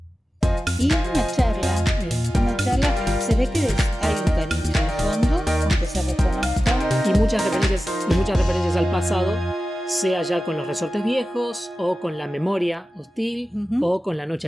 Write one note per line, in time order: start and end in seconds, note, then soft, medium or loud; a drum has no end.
0.43 0.53 F2 loud
0.43 0.56 F3 loud
0.43 0.56 F4 medium
0.43 4.80 F4 medium
0.43 0.56 C5 medium
0.43 0.57 D#5 loud
0.43 0.56 D#5 medium
0.43 0.56 G#5 loud
0.43 kick loud
0.43 closed hi-hat medium
0.43 ride medium
0.43 shaker medium
0.57 shaker soft
0.67 0.77 F2 medium
0.67 snare soft
0.67 open hi-hat loud
0.67 ride medium
0.67 high woodblock medium
0.74 2.35 D#5 medium
0.80 0.88 F2 medium
0.80 closed hi-hat medium
0.80 shaker medium
0.91 1.02 F3 loud
0.91 1.02 F4 loud
0.91 1.02 C5 loud
0.91 1.02 D#5 medium
0.91 1.05 F5 loud
0.91 1.02 G#5 loud
0.91 kick loud
0.91 snare loud
0.91 clap loud
0.91 closed hi-hat medium
0.91 ride loud
0.91 shaker medium
1.04 1.12 F3 medium
1.04 1.12 F4 medium
1.04 1.12 C5 medium
1.04 1.12 D#5 medium
1.04 1.12 G#5 medium
1.04 closed hi-hat soft
1.04 shaker soft
1.15 1.25 F1 medium
1.15 1.28 F3 medium
1.15 1.28 F4 medium
1.15 1.28 C5 medium
1.15 1.28 D#5 medium
1.15 1.28 G#5 medium
1.15 open hi-hat medium
1.15 ride medium
1.20 2.35 G#5 medium
1.29 closed hi-hat medium
1.29 shaker medium
1.39 1.49 D#2 medium
1.39 1.58 F3 medium
1.39 1.58 F4 medium
1.39 1.58 C5 medium
1.39 1.58 D#5 medium
1.39 1.58 G#5 medium
1.39 kick loud
1.39 closed hi-hat medium
1.39 ride medium
1.39 shaker medium
1.53 shaker soft
1.63 1.95 F2 loud
1.63 1.76 F3 medium
1.63 1.76 F4 medium
1.63 1.76 C5 medium
1.63 1.76 D#5 medium
1.63 1.76 G#5 loud
1.63 open hi-hat loud
1.63 ride medium
1.77 closed hi-hat medium
1.77 shaker medium
1.87 2.01 D#5 loud
1.87 kick loud
1.87 snare loud
1.87 clap loud
1.87 closed hi-hat medium
1.87 ride medium
1.87 shaker medium
2.00 closed hi-hat soft
2.00 shaker soft
2.11 2.30 A#2 medium
2.11 open hi-hat loud
2.11 ride medium
2.24 closed hi-hat medium
2.24 ride soft
2.24 shaker medium
2.35 2.45 G2 loud
2.35 2.54 G3 loud
2.35 2.54 F4 medium
2.35 2.54 A#4 medium
2.35 2.54 D5 medium
2.35 2.54 G5 loud
2.35 2.49 G5 loud
2.35 kick loud
2.35 closed hi-hat medium
2.35 ride medium
2.35 shaker medium
2.49 4.80 A#4 medium
2.49 closed hi-hat soft
2.49 shaker soft
2.59 2.69 G2 loud
2.59 open hi-hat loud
2.59 ride medium
2.59 high woodblock medium
2.72 2.80 G2 medium
2.72 kick medium
2.72 snare soft
2.72 closed hi-hat medium
2.72 shaker medium
2.83 2.93 G3 medium
2.83 2.93 F4 medium
2.83 2.93 A#4 medium
2.83 2.93 D5 medium
2.83 3.31 F5 loud
2.83 2.93 G5 medium
2.83 kick loud
2.83 snare loud
2.83 clap loud
2.83 closed hi-hat medium
2.83 ride medium
2.83 shaker medium
2.96 3.05 G3 medium
2.96 3.05 F4 medium
2.96 3.05 A#4 medium
2.96 3.05 D5 medium
2.96 3.05 G5 medium
2.96 closed hi-hat soft
2.96 shaker soft
3.04 3.17 G1 loud
3.04 3.76 G3 medium
3.04 3.76 F4 medium
3.04 3.76 A#4 medium
3.04 3.76 D5 medium
3.04 6.83 G5 medium
3.04 3.76 G5 medium
3.04 open hi-hat medium
3.04 ride medium
3.21 closed hi-hat medium
3.21 ride soft
3.21 shaker medium
3.31 kick loud
3.31 closed hi-hat medium
3.31 ride medium
3.31 shaker medium
3.45 ride soft
3.45 shaker soft
3.55 3.65 G2 loud
3.55 open hi-hat loud
3.55 ride medium
3.68 3.76 G1 medium
3.68 clap soft
3.68 closed hi-hat medium
3.68 ride soft
3.68 shaker medium
3.79 3.98 F4 medium
3.79 3.98 A#4 medium
3.79 3.98 D5 medium
3.79 3.98 G5 medium
3.79 kick loud
3.79 snare loud
3.79 clap loud
3.79 closed hi-hat medium
3.79 ride medium
3.79 shaker medium
3.93 closed hi-hat soft
3.93 shaker soft
4.03 4.13 D#2 medium
4.03 4.24 D#3 medium
4.03 8.11 D#4 medium
4.03 4.24 D#4 medium
4.03 4.24 A#4 medium
4.03 4.24 D5 medium
4.03 4.24 G5 medium
4.03 open hi-hat loud
4.03 ride medium
4.16 6.83 D5 medium
4.16 closed hi-hat medium
4.16 shaker medium
4.27 4.37 D#2 loud
4.27 4.40 D#3 loud
4.27 4.40 D#4 medium
4.27 4.40 A#4 medium
4.27 4.40 D5 medium
4.27 4.41 D#5 loud
4.27 4.40 G5 loud
4.27 kick loud
4.27 closed hi-hat medium
4.27 ride medium
4.27 shaker medium
4.41 shaker soft
4.51 4.61 D#2 loud
4.51 snare soft
4.51 open hi-hat loud
4.51 ride medium
4.51 high woodblock medium
4.64 4.72 D#2 medium
4.64 closed hi-hat medium
4.64 shaker medium
4.75 4.86 D#3 loud
4.75 4.86 D#4 medium
4.75 4.86 A#4 loud
4.75 4.86 D5 medium
4.75 4.89 F5 medium
4.75 4.86 G5 loud
4.75 kick loud
4.75 snare loud
4.75 clap loud
4.75 closed hi-hat medium
4.75 ride medium
4.75 shaker medium
4.88 4.96 D#3 medium
4.88 4.96 D#4 medium
4.88 4.96 A#4 medium
4.88 4.96 D5 medium
4.88 4.96 G5 loud
4.88 closed hi-hat soft
4.88 shaker soft
4.99 5.09 D#1 loud
4.99 5.12 D#3 medium
4.99 5.12 D#4 medium
4.99 5.12 A#4 medium
4.99 5.12 D5 medium
4.99 5.12 G5 medium
4.99 open hi-hat loud
4.99 ride medium
5.13 closed hi-hat medium
5.13 shaker medium
5.23 5.33 A#1 medium
5.23 5.42 D#3 medium
5.23 5.42 D#4 medium
5.23 5.42 A#4 medium
5.23 5.42 D5 medium
5.23 5.42 G5 medium
5.23 kick loud
5.23 closed hi-hat medium
5.23 ride medium
5.23 shaker medium
5.37 shaker soft
5.47 5.79 D#2 loud
5.47 5.60 D#3 loud
5.47 5.60 D#4 medium
5.47 5.60 A#4 medium
5.47 5.60 D5 medium
5.47 5.56 D#5 medium
5.47 5.60 G5 loud
5.47 open hi-hat loud
5.47 ride medium
5.60 5.67 D#5 medium
5.60 closed hi-hat soft
5.60 shaker medium
5.71 kick loud
5.71 snare loud
5.71 clap loud
5.71 closed hi-hat medium
5.71 ride medium
5.71 shaker medium
5.85 closed hi-hat soft
5.85 shaker soft
5.95 6.14 C2 medium
5.95 open hi-hat loud
5.95 ride medium
6.08 8.11 C5 medium
6.08 closed hi-hat medium
6.08 ride soft
6.08 shaker medium
6.19 6.29 C2 loud
6.19 6.38 C3 loud
6.19 6.38 D#4 medium
6.19 6.38 A#4 medium
6.19 6.38 C5 medium
6.19 6.38 G5 loud
6.19 kick loud
6.19 closed hi-hat medium
6.19 ride medium
6.19 shaker medium
6.26 8.11 A#5 medium
6.33 closed hi-hat soft
6.33 shaker soft
6.43 6.53 C2 medium
6.43 6.57 F5 medium
6.43 open hi-hat loud
6.43 ride medium
6.43 high woodblock medium
6.56 6.64 C2 medium
6.56 kick medium
6.56 snare soft
6.56 closed hi-hat soft
6.56 shaker medium
6.67 6.77 C3 medium
6.67 6.77 D#4 medium
6.67 6.77 A#4 medium
6.67 6.77 C5 medium
6.67 6.77 G5 loud
6.67 kick loud
6.67 snare loud
6.67 clap loud
6.67 closed hi-hat medium
6.67 ride medium
6.67 shaker medium
6.80 6.89 C3 medium
6.80 6.89 D#4 medium
6.80 6.89 A#4 medium
6.80 6.89 C5 medium
6.80 7.47 D#5 loud
6.80 6.89 G5 loud
6.80 closed hi-hat soft
6.80 shaker soft
6.91 7.37 C3 medium
6.91 7.01 C3 medium
6.91 7.37 D#4 medium
6.91 7.37 A#4 medium
6.91 7.37 C5 medium
6.91 7.37 G5 medium
6.91 open hi-hat loud
6.91 ride medium
7.04 closed hi-hat soft
7.04 ride soft
7.04 shaker medium
7.15 7.25 G2 medium
7.15 kick loud
7.15 closed hi-hat medium
7.15 ride medium
7.15 shaker medium
7.28 ride soft
7.28 shaker soft
7.39 7.49 C3 medium
7.39 7.49 D#4 medium
7.39 7.49 A#4 medium
7.39 7.49 C5 medium
7.39 7.49 A#5 loud
7.39 open hi-hat loud
7.39 ride medium
7.52 7.62 C3 loud
7.52 7.62 D#4 medium
7.52 7.62 A#4 medium
7.52 7.62 C5 medium
7.52 7.62 G5 loud
7.52 clap soft
7.52 closed hi-hat soft
7.52 ride soft
7.52 shaker medium
7.63 kick loud
7.63 snare loud
7.63 clap loud
7.63 closed hi-hat medium
7.63 ride medium
7.63 shaker medium
7.76 closed hi-hat soft
7.76 shaker soft
7.87 8.06 F3 medium
7.87 8.06 D#4 medium
7.87 8.06 A#4 medium
7.87 8.06 C5 medium
7.87 8.06 C6 medium
7.87 open hi-hat loud
7.87 ride medium
8.00 closed hi-hat medium
8.00 shaker medium
8.11 8.25 F2 loud
8.11 8.25 F4 medium
8.11 12.19 F4 medium
8.11 8.25 C5 medium
8.11 8.25 D#5 medium
8.11 8.25 G#5 loud
8.11 kick loud
8.11 snare medium
8.19 12.27 D#5 medium
8.27 12.35 G#5 medium
8.35 9.51 F2 loud
8.35 12.43 F4 medium
8.35 12.43 C5 medium
8.35 12.43 D#5 medium
8.35 12.43 G#5 medium
8.35 kick loud
8.35 crash medium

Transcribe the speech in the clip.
Y una charla. Eh. Una charla, se ve que des- hay un cariño en el fondo, aunque se reconozca. Y muchas referencias, y muchas referencias al pasado, sea ya con los resortes viejos, o con la memoria hostil, o con la noche